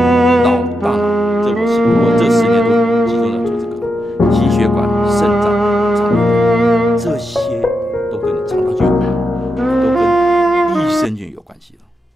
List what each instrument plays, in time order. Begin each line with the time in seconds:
Already playing: grand piano F2 B2 F3 G#3 D#4, tenor saxophone B3
0.82 tenor saxophone G#3
1.55 tenor saxophone A#3
1.85 grand piano A#2 F3
1.91 grand piano B2 G#3
1.96 grand piano D4
3.06 grand piano F4
3.44 grand piano G#4
3.82 grand piano A#4
4.19 grand piano D#2 A#2 F#3 G#3 C#4 F4
4.24 tenor saxophone G#3
6.10 grand piano A#2 F3 A#3 D#4
6.15 tenor saxophone A#3
7.07 grand piano D#5
7.36 grand piano C#5
7.64 grand piano C5
7.93 grand piano A#4
8.23 grand piano G#4
8.51 grand piano F#4
8.80 grand piano C2 C3 F#3 A#3 D#4
9.58 tenor saxophone C4
9.96 tenor saxophone F4
10.75 tenor saxophone D#4